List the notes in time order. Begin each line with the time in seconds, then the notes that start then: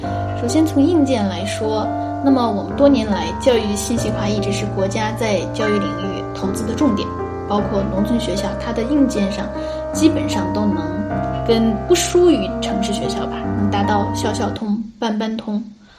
0.03 G1 F5
0.48 G4
0.94 F5
1.40 E5
1.63 D4
1.85 F5
2.28 G4
2.70 D2
3.12 A#5
3.55 G4
3.97 A#1 D5
4.38 G4
4.78 D5
5.20 C5
5.40 D4
5.60 D5 D6 G6
5.67 C7
6.03 G4
6.42 F2
6.81 C6
7.19 G4
7.58 C2 D5
7.97 D#4
8.38 D5
8.77 C5
8.97 D#4
9.16 D5
9.55 D#4
9.93 G2
10.33 A#5
10.72 D#4
11.10 C2 F5
11.51 G4
11.88 F5
12.27 E5
12.48 A#3
12.66 F5
13.04 G4
13.44 G2
13.84 A#5
14.23 G4